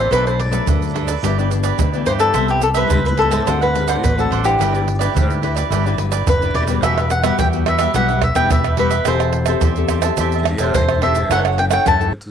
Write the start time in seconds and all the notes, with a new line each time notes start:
Already playing: C5
0.00 G4 B4
0.10 B1 B2 F#3 A3 D4 A4 B4 D5, pandeiro, shaker, surdo
0.25 A4 B4 C5 D5, pandeiro, shaker
0.40 D5, muted cavaquinho stroke, pandeiro
0.51 F#3 A3 D4 A4 B4 D5, pandeiro, shaker
0.66 D2 F#2 D4 A4 B4 D5, pandeiro, shaker, surdo
0.82 pandeiro, shaker
0.94 F#3 A3 D4 A4 B4 D5, pandeiro
1.07 A4 B4 D5, pandeiro, shaker
1.23 G1 G2 E3 B3 D4 E4 G4 B4 D5, pandeiro, shaker, surdo
1.38 E3 B3 D4 G4 B4 D5, pandeiro, shaker
1.50 E3 B3 D4, muted cavaquinho stroke, pandeiro, shaker
1.63 G4 B4 D5, pandeiro, shaker
1.79 D2 D3, pandeiro, shaker, surdo
1.93 E3 B3 D4 G4 B4 D5, pandeiro, shaker
2.06 G2 E4 G4 B4 C5 D5, pandeiro, shaker
2.18 G4 A4 B4 D5, pandeiro, shaker
2.34 C2 C3 G3 B3 E4 B4 C5 E5, pandeiro, shaker, surdo
2.48 G4 B4 C5 E5, pandeiro, shaker
2.61 A4, muted cavaquinho stroke, pandeiro, shaker
2.74 G3 B3 E4 B4 C5 E5, pandeiro, shaker
2.90 C#2 G2 E4 B4 C5 E5, pandeiro, shaker, surdo
3.05 B4, pandeiro, shaker
3.17 G3 B3 E4 A4 B4 C5 E5, pandeiro
3.31 A4 B4 C5 E5, pandeiro, shaker
3.46 D2 D3 A3 C4 D4 F#4 C5 D5 F#5, pandeiro, shaker, surdo
3.61 B4 C5 D5 F#5, pandeiro, shaker
3.74 A3 C4 F#4, muted cavaquinho stroke, pandeiro
3.88 C5 D5 F#5, pandeiro, shaker
4.04 A1 A2 B4, pandeiro, shaker, surdo
4.17 A3 C4 F#4 A4 C5 D5 F#5, pandeiro, shaker
4.31 A1 D4 C5 D5 F#5, pandeiro
4.44 D4 E4 G4 B4 C5 D5 F#5, pandeiro, shaker
4.59 G1 G3 E4 G4 B4 D5, pandeiro, shaker, surdo
4.73 G4 B4 D5, pandeiro, shaker
4.87 muted cavaquinho stroke, pandeiro
4.99 D4 E4 G4 B4 D5, pandeiro, shaker
5.15 D2 D3 E4 G4 B4 D5, pandeiro, shaker, surdo
5.30 pandeiro, shaker
5.42 D4 E4 G4 B4 D5, pandeiro
5.56 G4 B4 D5, pandeiro, shaker
5.70 G1 G3 E4 G4 B4 D5, pandeiro, shaker, surdo
5.86 D4 E4 G4 B4 D5, pandeiro, shaker
5.98 G1 D4 E4 B4, muted cavaquinho stroke, pandeiro
6.11 G4 B4 D5, pandeiro, shaker
6.26 F#1 D3 B4, pandeiro, shaker, surdo
6.42 D4 E4 G4 B4 D5, pandeiro, shaker
6.54 E1 E4 G4 B4 D5, pandeiro
6.67 G3 B3 F#4 G4 B4 D5, pandeiro, shaker
6.82 E1 E3 F#4 G4 B4 E5, pandeiro, tamborim, shaker, surdo
6.97 G4 B4 E5, pandeiro, tamborim, shaker
7.10 F#5, muted cavaquinho stroke, pandeiro, shaker
7.23 G3 B3 F#4 G4 B4 E5 F#5, pandeiro, tamborim, shaker
7.38 E2 B2 F#4 G4 B4 E5 G5, pandeiro, shaker, surdo
7.53 G3 B3 F#4, pandeiro, shaker
7.66 F#4 G4 B4 E5, pandeiro, tamborim
7.79 G3 B3 F#4 G4 B4 E5, pandeiro, tamborim, shaker
7.94 B1 E3 G3 B3 F#4 G4 B4 E5 F#5, pandeiro, shaker, surdo
8.08 G4 B4 E5, pandeiro, shaker
8.22 E5, muted cavaquinho stroke, pandeiro, tamborim, surdo
8.34 E1 G3 B3 F#4 G4 B4 E5 G5, pandeiro, shaker
8.50 E1 B2 E5, pandeiro, shaker, surdo
8.64 G4 B4 E5, pandeiro, tamborim, shaker
8.77 G3 B3 F#4 G4 B4 E5, pandeiro
8.90 G4 B4 E5, pandeiro, shaker
9.05 E1 E3 C4 G4 A4 C5 E5 A5, pandeiro, tamborim, shaker, surdo
9.19 C5 E5 A5, pandeiro, tamborim, shaker
9.33 muted cavaquinho stroke, pandeiro
9.46 C4 G4 A4 C5 E5 A5, pandeiro, tamborim, shaker
9.61 E2 E3 G4 C5 E5, pandeiro, shaker, surdo
9.66 A5
9.76 C4 G4 A4, pandeiro, shaker
9.88 G4 C5 E5 A5, pandeiro, tamborim, shaker
10.02 C4 G4 A4 C5 E5 A5, pandeiro, tamborim, shaker
10.17 E2 E3 C4 G4 A4 C5 E5, pandeiro, shaker, surdo
10.21 A5
10.32 C5 E5 A5, pandeiro, shaker
10.45 muted cavaquinho stroke, pandeiro, tamborim
10.58 E1 C4 G4 A4 E5 A5, pandeiro, shaker
10.63 C5
10.74 E1 E3 C5, pandeiro, shaker, surdo
10.89 C5 E5 A5, pandeiro, tamborim, shaker
11.01 C4 G4 A4 C5 E5 A5, pandeiro
11.15 C5 E5 A5, pandeiro, shaker
11.29 F#1 F#3 C#4 E4 A4 C#5 F#5, pandeiro, tamborim, shaker, surdo
11.45 A4 C#5 F#5, pandeiro, tamborim, shaker
11.58 G5, muted cavaquinho stroke, pandeiro
11.70 C#4 E4 A4 C#5 F#5 G5, pandeiro, tamborim, shaker
11.85 F#2 C#3 E4 A4 C#5 F#5 A5, pandeiro, shaker, surdo
11.99 C#4 E4 A4, pandeiro, shaker